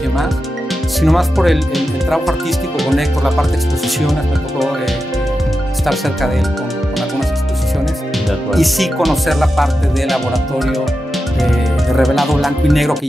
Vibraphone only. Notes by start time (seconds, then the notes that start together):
Already playing: C4 G4 A#4 C5
0.31 G4
0.44 C4
0.70 D#5
0.83 C5
0.97 C4
1.10 A4
1.23 C4
1.36 C5
1.49 C4
1.75 F4
1.88 C4
2.27 C4
2.40 F5
2.53 C4
2.66 A4
2.79 C4
2.92 C5
3.05 C4
3.31 F4
3.44 C4
3.83 C4
3.97 F5
4.10 C4
4.23 A4
4.36 C4
4.49 C5
4.62 C4
4.88 F4
5.01 C4
5.40 D4
5.53 G5
5.66 D4
5.79 A#4
5.92 D4
6.05 D5
6.18 D4
6.44 G4
6.57 D4
6.96 D4
7.09 G5
7.36 A#4
7.49 C4
7.62 C5
7.75 C4
8.01 G4
8.14 C4
8.53 D#5
8.66 D#5
8.79 A#4
8.92 G5
9.05 C5
9.18 D#4
9.57 C4
9.70 F5
9.83 C4
9.96 A4
10.10 C4
10.23 C5
10.36 C4
10.62 C5
10.75 C4
11.14 C4
11.27 F5
11.40 C4
11.53 A4
11.66 C4
11.79 C5
11.92 C4
12.18 C5
12.31 C4
12.71 C4
12.83 F5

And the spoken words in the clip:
y demás, sino más por el, el, trabajo artístico con Héctor, la parte de exposiciones, me tocó eh, eh, estar cerca de él con, con algunas exposiciones y sí conocer la parte del laboratorio eh, de revelado blanco y negro, que